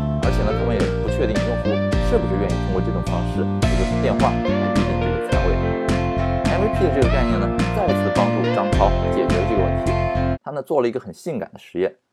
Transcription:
0.00 0.17 D2 medium
0.00 0.23 F3 medium
0.00 0.23 A3 medium
0.00 0.24 C4 medium
0.00 0.24 A4 medium
0.23 0.46 A#1 medium
0.23 0.80 A#2 medium
0.23 0.78 F3 medium
0.23 0.80 A#3 medium
0.23 0.80 D4 medium
0.23 0.80 G4 medium
0.23 kick medium
0.23 ride medium
0.50 0.75 A#1 medium
0.50 1.08 A#4 medium
0.79 1.02 A#1 medium
0.79 1.34 F3 soft
0.79 1.36 A#3 soft
0.79 1.37 D4 medium
0.79 1.36 G4 medium
0.79 snare medium
0.79 ride medium
1.07 1.31 A#1 medium
1.07 1.34 C5 medium
1.35 1.59 A#1 medium
1.35 1.91 F3 medium
1.35 1.92 A#3 medium
1.35 1.93 D4 medium
1.35 1.92 G4 medium
1.35 1.62 D5 medium
1.35 snare medium
1.35 ride medium
1.65 1.88 G2 medium
1.65 3.03 D5 medium
1.91 2.16 A#1 medium
1.91 2.49 A#2 medium
1.91 2.47 F3 medium
1.91 2.49 A#3 medium
1.91 2.50 D4 medium
1.91 2.50 G4 medium
1.91 kick medium
1.91 ride medium
2.22 2.45 A#1 medium
2.49 2.73 A#1 medium
2.49 3.05 F3 medium
2.49 3.06 A#3 medium
2.49 3.07 D4 medium
2.49 3.08 G4 medium
2.49 ride medium
2.78 3.01 A#1 medium
3.06 3.30 A#1 medium
3.06 3.62 F3 medium
3.06 3.62 A#3 medium
3.06 3.63 D4 medium
3.06 3.63 G4 medium
3.06 ride medium
3.35 3.58 G2 medium
3.62 3.82 A#1 medium
3.62 4.20 A#2 medium
3.62 4.19 F3 medium
3.62 4.18 A#3 medium
3.62 4.20 D4 medium
3.62 4.21 F4 medium
3.62 4.45 E5 medium
3.62 kick loud
3.62 closed hi-hat medium
3.62 crash medium
3.91 4.10 A#1 medium
3.91 5.34 A#3 medium
4.19 4.38 A#1 medium
4.19 4.48 F3 medium
4.19 4.48 A#3 soft
4.19 4.47 D4 medium
4.19 4.45 F4 medium
4.19 snare medium
4.19 closed hi-hat medium
4.45 4.67 G2 medium
4.45 4.75 A#3 soft
4.45 4.77 D4 soft
4.45 4.76 F4 soft
4.45 4.92 D5 medium
4.75 5.13 E1 medium
4.75 5.33 F3 medium
4.75 5.33 A#3 medium
4.75 5.33 D4 medium
4.75 5.33 F4 medium
4.75 snare medium
4.75 closed hi-hat medium
4.92 5.05 C5 medium
5.01 5.29 A#4 medium
5.06 5.34 D4 medium
5.29 5.70 F1 medium
5.29 5.89 F2 medium
5.29 5.89 C3 medium
5.29 5.88 F3 medium
5.29 6.69 C5 medium
5.29 kick medium
5.29 closed hi-hat medium
5.33 5.89 A3 medium
5.33 5.90 C4 medium
5.33 5.91 F4 medium
5.63 7.04 A3 medium
5.88 6.08 F1 medium
5.88 6.18 F3 medium
5.88 6.18 A3 medium
5.88 6.17 C4 medium
5.88 6.17 F4 medium
5.88 snare medium
5.88 closed hi-hat medium
6.16 6.36 F1 medium
6.16 6.45 F3 soft
6.16 6.45 A3 soft
6.16 6.46 C4 soft
6.16 6.47 F4 medium
6.44 6.64 F1 medium
6.44 6.75 F3 medium
6.44 6.75 A3 medium
6.44 6.74 C4 medium
6.44 snare medium
6.44 closed hi-hat medium
6.49 6.73 F4 medium
6.73 6.93 F1 medium
6.73 7.02 F3 soft
6.73 7.02 A3 medium
6.73 7.03 C4 soft
6.73 7.03 F4 soft
7.02 7.21 A#1 medium
7.02 7.59 A#2 medium
7.02 7.59 F3 medium
7.02 7.59 A#3 medium
7.02 7.60 D4 medium
7.02 7.62 F4 medium
7.02 7.89 E5 loud
7.02 kick loud
7.02 closed hi-hat medium
7.29 7.49 A#1 medium
7.29 8.73 A#3 medium
7.58 7.77 A#1 medium
7.58 7.88 F3 medium
7.58 7.89 A#3 medium
7.58 7.88 D4 medium
7.58 snare medium
7.58 closed hi-hat medium
7.62 7.87 F4 medium
7.87 8.07 G2 medium
7.87 8.15 A#3 soft
7.87 8.16 D4 soft
7.87 8.17 F4 medium
7.87 8.43 D5 medium
8.15 8.54 A#2 medium
8.15 8.45 F3 medium
8.15 8.45 A#3 medium
8.15 8.44 D4 medium
8.15 8.43 F4 medium
8.15 snare medium
8.15 closed hi-hat medium
8.44 8.74 A#3 soft
8.44 8.73 D4 soft
8.44 8.73 F4 medium
8.44 9.82 C5 medium
8.72 9.10 F1 medium
8.72 9.30 F2 medium
8.72 9.30 C3 medium
8.72 9.29 F3 medium
8.72 9.30 A3 medium
8.72 9.31 C4 medium
8.72 9.31 F4 medium
8.72 kick medium
8.72 closed hi-hat medium
9.03 10.38 A3 medium
9.28 9.48 F1 medium
9.28 9.86 F3 medium
9.28 9.87 A3 medium
9.28 snare medium
9.28 closed hi-hat medium
9.33 9.88 C4 medium
9.33 9.88 F4 medium
9.57 9.76 F1 medium
9.57 10.16 C4 medium
9.86 10.05 F1 medium
9.86 10.15 F3 medium
9.86 10.16 A3 medium
9.86 10.15 C4 medium
9.86 10.14 F4 medium
9.86 closed hi-hat medium
10.15 10.34 F1 medium
10.15 10.38 F3 soft
10.15 10.38 A3 soft
10.15 10.38 C4 soft
10.15 10.38 F4 medium

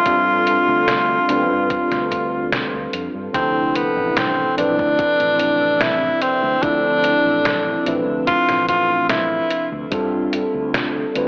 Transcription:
0.00 3.33 F3 medium
0.00 0.06 C4 medium
0.00 0.06 D4 medium
0.00 2.52 F4 loud
0.00 3.31 A4 medium
0.00 1.31 B4 medium
0.05 0.56 G2 loud
0.05 1.24 G3 medium
0.05 1.24 C4 medium
0.05 1.24 D4 medium
0.05 1.25 F4 medium
0.05 1.25 A4 loud
0.05 kick loud
0.05 closed hi-hat medium
0.47 closed hi-hat medium
0.68 1.18 D2 loud
0.88 snare loud
0.88 closed hi-hat medium
1.28 1.50 D2 loud
1.28 3.29 G3 medium
1.28 3.30 C4 medium
1.28 3.30 D4 medium
1.28 3.30 F4 medium
1.28 3.31 B4 medium
1.28 closed hi-hat medium
1.50 1.76 G2 medium
1.70 kick loud
1.70 closed hi-hat medium
1.91 2.73 D2 medium
1.91 snare soft
1.91 closed hi-hat soft
2.11 kick medium
2.11 closed hi-hat medium
2.53 snare loud
2.53 closed hi-hat medium
2.74 2.86 D2 medium
2.94 3.07 F2 medium
2.94 closed hi-hat medium
3.15 3.28 G2 medium
3.33 3.85 D2 loud
3.33 4.53 C3 medium
3.33 9.88 C3 medium
3.33 4.52 F3 loud
3.33 3.77 C4 medium
3.33 4.53 D4 medium
3.33 4.53 E4 medium
3.33 4.54 A4 loud
3.33 9.88 E6 medium
3.33 kick loud
3.33 closed hi-hat medium
3.76 4.18 B3 medium
3.76 closed hi-hat medium
3.97 4.46 A1 loud
4.17 4.57 C4 medium
4.17 snare loud
4.17 closed hi-hat medium
4.56 4.79 A1 loud
4.56 6.58 F3 medium
4.56 6.58 C4 medium
4.56 5.83 D4 loud
4.56 6.59 D4 medium
4.56 6.59 E4 medium
4.56 6.59 B4 medium
4.56 closed hi-hat medium
4.79 4.98 D2 medium
4.79 kick loud
4.99 muted fretless electric bass stroke soft
4.99 kick loud
4.99 closed hi-hat medium
5.20 6.11 A1 medium
5.20 closed hi-hat soft
5.39 closed hi-hat medium
5.81 6.24 E4 loud
5.81 snare loud
5.81 closed hi-hat medium
6.22 6.65 C4 medium
6.22 closed hi-hat medium
6.43 6.56 D2 loud
6.62 7.13 D2 loud
6.62 7.81 F3 loud
6.62 7.82 C4 medium
6.62 8.01 D4 loud
6.62 7.82 D4 medium
6.62 7.82 E4 medium
6.62 7.83 A4 loud
6.62 kick loud
6.62 closed hi-hat medium
7.04 closed hi-hat medium
7.25 7.75 A1 loud
7.45 snare loud
7.45 closed hi-hat medium
7.86 8.08 A1 loud
7.86 9.87 F3 medium
7.86 9.87 C4 medium
7.86 9.87 D4 medium
7.86 9.88 B4 medium
7.86 9.88 E5 medium
7.86 closed hi-hat medium
8.08 8.34 D2 medium
8.27 8.66 F4 loud
8.27 kick loud
8.27 closed hi-hat medium
8.49 9.40 A1 medium
8.49 snare soft
8.49 closed hi-hat soft
8.69 9.07 F4 loud
8.69 kick medium
8.69 closed hi-hat medium
9.10 9.68 E4 loud
9.10 snare loud
9.10 closed hi-hat medium
9.51 closed hi-hat medium
9.73 9.85 D2 loud
9.91 10.42 G2 loud
9.91 11.10 G3 loud
9.91 11.10 C4 medium
9.91 11.11 D4 medium
9.91 11.11 F4 medium
9.91 11.27 A4 medium
9.91 11.11 A4 loud
9.91 kick loud
9.91 closed hi-hat medium
10.33 closed hi-hat medium
10.54 11.04 D2 loud
10.74 snare loud
10.74 closed hi-hat medium
11.14 11.27 D2 loud
11.14 11.27 G3 medium
11.14 11.27 C4 medium
11.14 11.27 D4 medium
11.14 11.27 F4 medium
11.14 11.27 B4 medium
11.14 closed hi-hat medium

